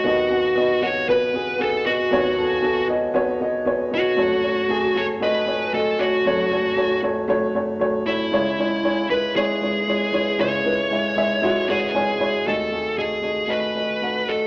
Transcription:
<<
  \new Staff \with { instrumentName = "Lead electric guitar" } { \time 4/4 \key fis \dorian \tempo 4 = 116 fis'4. cis''8 b'4 a'8 fis'8~ | fis'4. r2 fis'8~ | fis'4. cis''8 b'4 a'8 fis'8~ | fis'4. r2 e'8~ |
e'4. b'8 gis'2 | cis''2~ cis''8 gis'4. | a'4 gis'4 b'4. a'8 | }
  \new Staff \with { instrumentName = "Upright piano" } { \time 4/4 \key fis \dorian <b fis' dis''>8 <b fis' fis''>8 <b fis' dis''>8 <b fis' fis''>8 <b fis' b'>8 <b fis' gis'>8 <b fis' gis'>8 <b fis' dis''>8 | <b fis' cis''>8 <b fis' a'>8 <b fis' a'>8 <b fis' dis''>8 <b fis' cis''>8 <b fis' dis''>8 <b fis' cis''>8 <b fis' dis''>8 | <a fis' cis''>8 <a fis' cis''>8 <a fis' gis'>8 <a fis' a'>8 <a fis' dis''>8 <a fis' cis''>8 <a fis' dis''>8 <a fis' cis''>8 | <a fis' cis''>8 <a fis' cis''>8 <a fis' cis''>8 <a fis' cis''>8 <a fis' cis''>8 <a fis' cis''>8 <a fis' cis''>8 <a fis' cis''>8 |
<gis e' cis''>8 <gis e' cis''>8 <gis e' cis''>8 <gis e' b'>8 <gis e' cis''>8 <gis e' cis''>8 <gis e' cis''>8 <gis e' cis''>8 | <gis e' cis''>8 <gis e' b'>8 <gis e' e''>8 <gis e' cis'' e''>8 <gis e' fis' e''>8 <gis e' cis'' fis''>8 <gis e' cis'' gis''>8 <gis e' cis'' b''>8 | <a fis' dis''>8 <a fis' gis'>8 <a fis' dis''>8 <a fis' dis''>8 <a fis' dis''>8 <a fis' dis''>8 <a fis' fis''>8 <a fis' dis''>8 | }
  \new Staff \with { instrumentName = "Upright piano" } { \clef bass \time 4/4 \key fis \dorian <dis, dis>1 | <dis, dis>1 | <fis,, fis,>1 | <fis,, fis,>1 |
<cis, cis>1 | <cis, cis>1 | <dis, dis>1 | }
>>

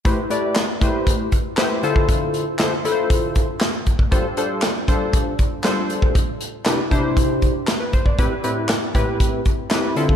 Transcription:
<<
  \new Staff \with { instrumentName = "Analog polysynth" } { \time 4/4 \key a \minor \tempo 4 = 118 << { r1 | r1 | r1 | r2. r16 b'16 c''16 d''16~ |
d''16 r2. r8. | } \\ { <a e' g' b' c''>8 <a e' g' b' d''>8 r8 <a e' g' b' c''>4 r8 <a e' g' b' c''>8 <d e' f' a' c''>8~ | <d e' f' a' c''>8 r8 <d e' f' a' c''>8 <d e' f' a' b' c''>4 r4. | <g d' f' a' c''>8 <g d' f' a' c''>8 r8 <g d' f' a' c''>4 r8 <g d' f' a' c''>4 | r4 <c d' e' g' b'>8 <c d' e' g' c''>4 r4. |
<a, c' e' g' b'>8 <a, c' e' g' b'>8 r8 <a, c' e' g' b'>4 r8 <a, c' e' g' b'>8 <d c' e' f' a'>8 | } >> }
  \new DrumStaff \with { instrumentName = "Drums" } \drummode { \time 4/4 <hh bd>8 hh8 <hc hh sn>8 <hh bd>8 <hh bd>8 <hh bd>8 <hc hh sn>8 hh16 bd16 | <hh bd>8 hh8 <hc hh sn>8 hh8 <hh bd>8 <hh bd>8 <hc hh sn>8 <hh bd>16 bd16 | <hh bd>8 hh8 <hc hh sn>8 <hh bd>8 <hh bd>8 <hh bd>8 <hc hh sn>8 hh16 bd16 | <hh bd>8 hh8 <hc hh sn>8 <hh bd>8 <hh bd>8 <hh bd>8 <hc hh sn>8 <hh bd>16 bd16 |
<hh bd>8 hh8 <hc hh sn>8 <hh bd>8 <hh bd>8 <hh bd>8 <hc hh sn>8 hh16 bd16 | }
>>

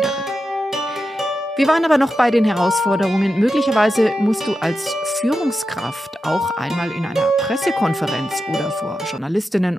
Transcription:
\new Staff \with { instrumentName = "Cuban tres" } { \time 4/4 \key g \dorian \tempo 4 = 131 cis'8 g'4 d'8 g'8 d''4 a'8~ | a'8 d''4 bes'4 f'4 cis''8 | cis'8 g'4 d'8 g'8 d''4 a'8~ | a'8 d''4 bes'4 f'4 cis''8 |
cis'8 g'4 d'8 g'8 d''4 a'8 | }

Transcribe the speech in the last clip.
darin. Wir waren aber noch bei den Herausforderungen. Möglicherweise musst du als Führungskraft auch einmal in einer Pressekonferenz oder vor Journalistinnen